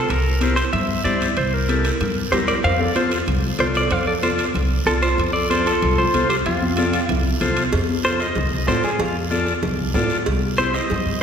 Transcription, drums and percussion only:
0.09 high timbale, long guiro
0.41 high conga, high timbale, short guiro
0.57 high timbale, short guiro
0.73 low conga, high timbale, long guiro
1.05 high conga, high timbale, short guiro
1.21 high timbale, short guiro
1.37 high timbale, long guiro
1.68 high conga, high timbale, short guiro
1.84 high timbale, short guiro
2.00 low conga, high timbale, long guiro
2.32 high conga, low conga, high timbale, low timbale, short guiro
2.47 high timbale, short guiro
2.63 high timbale, long guiro
2.80 high conga
2.95 high conga, high timbale, short guiro
3.11 high timbale, short guiro
3.26 low conga, high timbale, long guiro
3.58 high conga, high timbale, short guiro
3.74 high timbale, short guiro
3.90 low conga, high timbale, long guiro
4.23 high conga, high timbale, short guiro
4.38 high timbale, short guiro
4.54 low conga, high timbale, long guiro
4.86 high conga, high timbale, short guiro
5.02 high timbale, short guiro
5.18 high timbale, long guiro
5.50 high conga, high timbale, short guiro
5.66 high timbale, short guiro
5.82 low conga, high timbale, long guiro
6.14 high conga, high timbale, short guiro
6.30 high timbale, short guiro
6.46 low conga, high timbale, long guiro
6.62 high conga
6.77 high conga, high timbale, short guiro
6.93 high timbale, short guiro
7.09 low conga, high timbale, long guiro
7.41 high conga, low conga, high timbale, short guiro
7.57 high timbale, short guiro
7.73 cowbell, long guiro
7.89 high conga
8.04 high conga, short guiro
8.20 short guiro
8.35 cowbell, low conga, long guiro
8.67 high conga, low timbale, short guiro
8.83 short guiro
9.00 cowbell, long guiro
9.31 high conga, short guiro
9.46 short guiro
9.63 cowbell, low conga, long guiro
9.94 high conga, low timbale, short guiro
10.10 short guiro
10.26 cowbell, long guiro
10.58 high conga, short guiro
10.74 short guiro
10.89 cowbell, low conga, long guiro

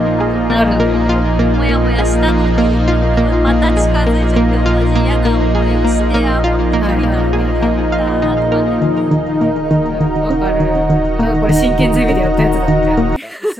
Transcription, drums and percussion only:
8.82 closed hi-hat
8.97 closed hi-hat, high tom
9.11 closed hi-hat
9.26 closed hi-hat
9.41 closed hi-hat, high tom
9.56 closed hi-hat
9.71 closed hi-hat
9.86 closed hi-hat
10.01 closed hi-hat
10.16 closed hi-hat, high tom
10.30 closed hi-hat
10.45 closed hi-hat, high tom
10.60 closed hi-hat
10.75 closed hi-hat
10.90 closed hi-hat, high tom
11.05 closed hi-hat
11.20 closed hi-hat, high tom
11.35 closed hi-hat
11.49 closed hi-hat
11.64 closed hi-hat, high tom
11.79 closed hi-hat
11.94 closed hi-hat, high tom
12.08 closed hi-hat
12.23 closed hi-hat
12.38 closed hi-hat, high tom
12.53 closed hi-hat
12.68 closed hi-hat, high tom
12.83 closed hi-hat
12.97 closed hi-hat
13.12 closed hi-hat, high tom

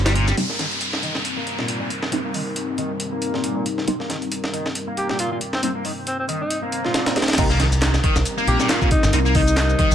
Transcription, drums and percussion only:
0.06 snare, closed hi-hat, shaker
0.15 closed hi-hat
0.28 snare, shaker
0.37 closed hi-hat
0.50 snare
0.59 snare, closed hi-hat
0.71 closed hi-hat
0.81 closed hi-hat
0.93 snare
1.03 closed hi-hat
1.15 snare
1.25 closed hi-hat
1.47 closed hi-hat
1.59 snare
1.68 closed hi-hat
1.90 closed hi-hat
2.02 snare
2.12 closed hi-hat
2.34 open hi-hat
2.56 closed hi-hat
2.78 closed hi-hat
3.00 closed hi-hat
3.22 closed hi-hat
3.34 snare
3.44 closed hi-hat
3.66 closed hi-hat
3.78 snare
3.88 closed hi-hat
4.00 snare
4.10 snare, closed hi-hat
4.22 closed hi-hat
4.32 closed hi-hat
4.44 snare
4.54 closed hi-hat
4.66 snare
4.75 closed hi-hat
4.97 closed hi-hat
5.09 snare
5.19 closed hi-hat
5.41 closed hi-hat
5.53 snare
5.63 closed hi-hat
5.85 open hi-hat
6.07 closed hi-hat
6.29 closed hi-hat
6.50 closed hi-hat
6.72 closed hi-hat
6.85 snare
6.94 snare, closed hi-hat
7.06 snare, closed hi-hat
7.16 snare, closed hi-hat
7.22 snare, closed hi-hat
7.28 snare, closed hi-hat
7.33 snare, closed hi-hat
7.38 kick, closed hi-hat, crash, shaker
7.50 snare, shaker
7.60 snare, closed hi-hat
7.72 closed hi-hat, shaker
7.82 snare, clap, closed hi-hat, shaker
7.94 snare, shaker
8.04 kick, closed hi-hat
8.16 snare, shaker
8.25 closed hi-hat, shaker
8.38 shaker
8.47 closed hi-hat
8.60 snare, shaker
8.69 snare, clap, closed hi-hat, shaker
8.82 kick, shaker
8.91 kick, closed hi-hat
9.03 snare, shaker
9.13 closed hi-hat, shaker
9.26 shaker
9.35 kick, open hi-hat
9.48 shaker
9.57 snare, clap, closed hi-hat, shaker
9.69 shaker
9.79 kick, closed hi-hat
9.91 shaker

